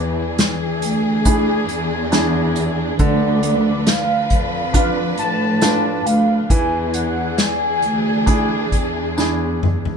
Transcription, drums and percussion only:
0.38 snare loud
0.38 closed hi-hat medium
0.38 tambourine medium
0.82 closed hi-hat medium
1.25 kick medium
1.25 closed hi-hat medium
1.69 closed hi-hat medium
2.12 snare loud
2.12 closed hi-hat medium
2.12 tambourine medium
2.56 closed hi-hat medium
2.99 kick medium
2.99 closed hi-hat medium
3.43 closed hi-hat medium
3.87 snare loud
3.87 closed hi-hat loud
3.87 tambourine medium
4.30 kick medium
4.30 closed hi-hat medium
4.74 kick medium
4.74 closed hi-hat medium
5.18 closed hi-hat medium
5.61 snare loud
5.61 closed hi-hat medium
5.61 tambourine medium
6.06 closed hi-hat medium
6.50 kick medium
6.50 closed hi-hat medium
6.94 closed hi-hat medium
7.38 snare loud
7.38 closed hi-hat medium
7.38 tambourine medium
7.82 closed hi-hat medium
8.27 kick medium
8.27 closed hi-hat medium
8.72 kick medium
8.72 closed hi-hat medium
9.18 snare medium
9.18 tambourine medium
9.63 mid tom medium
9.85 floor tom medium

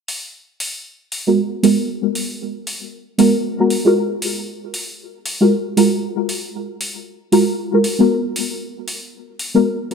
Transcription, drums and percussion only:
0.08 open hi-hat medium
0.60 open hi-hat medium
1.12 open hi-hat loud
1.64 open hi-hat medium
2.15 open hi-hat loud
2.67 open hi-hat medium
3.19 open hi-hat loud
3.70 open hi-hat medium
4.22 open hi-hat loud
4.74 open hi-hat loud
5.26 open hi-hat loud
5.77 open hi-hat loud
6.29 open hi-hat loud
6.81 open hi-hat medium
7.32 open hi-hat loud
7.84 open hi-hat loud
8.36 open hi-hat loud
8.88 open hi-hat loud
9.39 open hi-hat medium

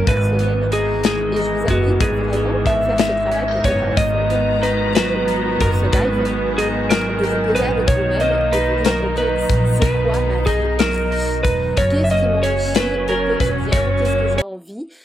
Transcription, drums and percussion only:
0.07 kick loud
0.07 closed hi-hat medium
0.39 closed hi-hat medium
0.72 closed hi-hat medium
1.04 snare loud
1.04 closed hi-hat medium
1.36 closed hi-hat soft
1.68 kick medium
1.68 closed hi-hat medium
2.00 kick loud
2.00 closed hi-hat medium
2.33 closed hi-hat soft
2.66 kick medium
2.66 closed hi-hat medium
2.98 snare loud
2.98 closed hi-hat medium
3.31 closed hi-hat soft
3.64 kick medium
3.64 closed hi-hat medium
3.97 kick loud
3.97 closed hi-hat loud
4.30 closed hi-hat soft
4.63 closed hi-hat medium
4.95 snare loud
4.95 closed hi-hat medium
5.28 closed hi-hat soft
5.60 kick medium
5.60 closed hi-hat medium
5.93 kick loud
5.93 closed hi-hat loud
6.25 closed hi-hat medium
6.58 closed hi-hat medium
6.90 snare loud
6.90 closed hi-hat medium
7.24 closed hi-hat soft
7.56 closed hi-hat medium
7.88 kick loud
7.88 closed hi-hat loud
8.20 closed hi-hat soft
8.53 closed hi-hat medium
8.85 snare loud
8.85 closed hi-hat medium
9.17 closed hi-hat soft
9.49 kick medium
9.49 closed hi-hat medium
9.82 kick loud
9.82 closed hi-hat medium
10.14 closed hi-hat soft
10.47 kick medium
10.47 closed hi-hat medium
10.79 snare loud
10.79 closed hi-hat medium
11.12 closed hi-hat soft
11.45 kick medium
11.45 closed hi-hat medium
11.77 kick loud
11.77 closed hi-hat medium
12.10 closed hi-hat soft
12.43 closed hi-hat medium
12.75 snare loud
12.75 closed hi-hat medium
13.08 closed hi-hat soft
13.40 kick medium
13.40 closed hi-hat medium
13.72 kick loud
13.72 closed hi-hat loud
14.05 closed hi-hat soft
14.38 closed hi-hat medium

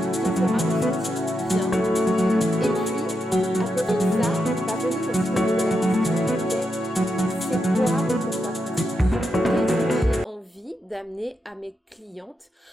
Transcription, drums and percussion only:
0.02 shaker soft
0.14 shaker medium
0.25 shaker soft
0.36 shaker soft
0.48 shaker soft
0.59 shaker medium
0.70 shaker soft
0.82 shaker soft
0.93 shaker soft
1.05 shaker medium
1.16 shaker soft
1.27 shaker soft
1.39 shaker soft
1.50 shaker medium
1.62 shaker soft
1.73 shaker soft
1.84 shaker soft
1.96 shaker medium
2.07 shaker soft
2.18 shaker soft
2.30 shaker soft
2.41 shaker medium
2.52 shaker soft
2.64 shaker soft
2.75 shaker soft
2.86 shaker medium
2.98 shaker soft
3.09 shaker soft
3.21 shaker soft
3.32 shaker medium
3.43 shaker soft
3.55 shaker soft
3.66 shaker soft
3.78 shaker medium
3.89 shaker soft
4.00 shaker soft
4.12 shaker soft
4.23 shaker medium
4.34 shaker soft
4.46 shaker soft
4.57 shaker soft
4.68 shaker medium
4.80 shaker soft
4.91 shaker soft
5.03 shaker soft
5.14 shaker medium
5.25 shaker soft
5.36 shaker soft
5.48 shaker soft
5.59 shaker medium
5.71 shaker soft
5.82 shaker soft
5.94 shaker soft
6.05 shaker medium
6.16 shaker soft
6.28 shaker soft
6.39 shaker soft
6.50 shaker medium
6.62 shaker soft
6.73 shaker soft
6.84 shaker soft
6.96 shaker medium
7.07 shaker soft
7.19 shaker soft
7.30 shaker soft
7.41 shaker medium
7.52 shaker soft
7.64 shaker soft
7.75 shaker soft
7.87 shaker medium
7.98 shaker soft
8.09 shaker soft
8.21 shaker soft
8.32 shaker medium
8.44 shaker soft
8.55 shaker soft
8.66 shaker soft
8.77 shaker medium
8.89 shaker soft
8.99 kick loud
8.99 ride medium
8.99 shaker soft
9.12 snare soft
9.12 shaker soft
9.22 ride medium
9.22 shaker medium
9.35 shaker soft
9.45 snare medium
9.45 ride medium
9.45 shaker soft
9.57 shaker soft
9.68 snare soft
9.68 ride medium
9.68 shaker medium
9.79 shaker soft
9.90 ride medium
9.90 shaker soft
10.02 kick medium
10.02 shaker soft
10.13 ride medium
10.13 shaker medium

